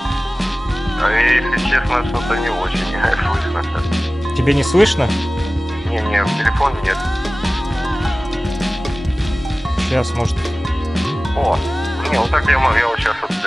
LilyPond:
<<
  \new Staff \with { instrumentName = "Synth bell" } { \time 4/4 \key f \minor \tempo 4 = 150 c'''2~ c'''8 bes''4 c'''8 | aes''2 r2 | des'''2~ des'''8 c'''4 des'''8 | bes''2 r4 c'''8 bes''8 |
c'''2~ c'''8 bes''4 c'''8 | aes''2 r2 | des'''2~ des'''8 c'''4 des'''8 | bes''2 r4 c'''8 bes''8 | }
  \new Staff \with { instrumentName = "Synth pluck" } { \time 4/4 \key f \minor g''8 g'4. g4. f'8 | aes4 g8 aes4. aes8 g''8 | f''8 f'4. f'4. f'8 | g4 f'8 g4. g8 f''8 |
g''8 g'4. g4. f'8 | aes4 g8 aes4. aes8 g''8 | f''8 f'4. f'4. f'8 | g4 f'8 g4. g8 f''8 | }
  \new Staff \with { instrumentName = "Analog synth pad" } { \time 4/4 \key f \minor <f c' ees' f'>1~ | <f c' ees' f'>1 | <ees bes des' f'>1~ | <ees bes des' f'>1 |
<f c' ees' f'>1~ | <f c' ees' f'>1 | <ees bes des' f' g'>1~ | <ees bes des' f' g'>1 | }
  \new Staff \with { instrumentName = "808-style bass" } { \clef bass \time 4/4 \key f \minor f,,4. f,,2~ f,,8 | f,,2 ees,,16 f,,16 f,,4. | ees,4. ees,2~ ees,8 | ees,2~ ees,8 ees,4 ees8 |
f,,4. f,,4 f,,4. | f,,2 ees,,16 f,,16 f,,8 f,,4 | ees,4. ees,4 ees,4 ees16 ees,16 | ees,2~ ees,8 ees,8 ees,4 | }
  \new DrumStaff \with { instrumentName = "Drums" } \drummode { \time 4/4 r4 r4 r4 r4 | r4 r4 r4 r4 | r4 r4 r4 r4 | r4 r4 r4 r4 |
<hh bd>8 hh8 hh32 hh32 hh32 hh32 <hh bd>8 <hh sn>8 <hh bd>8 hh8 hh8 | <hh bd>8 hh8 hh32 hh32 hh32 hh32 hho8 <hh sn>8 <hh bd>8 <hh bd>8 hh8 | <hh bd>8 hh8 hh32 hh32 hh32 hh32 <hh bd>8 <hh sn>8 <hh bd>8 hh8 hh8 | <hh bd>8 hh8 hh8 hh8 <hh sn>8 <hh bd>8 <hh bd>8 hh8 | }
>>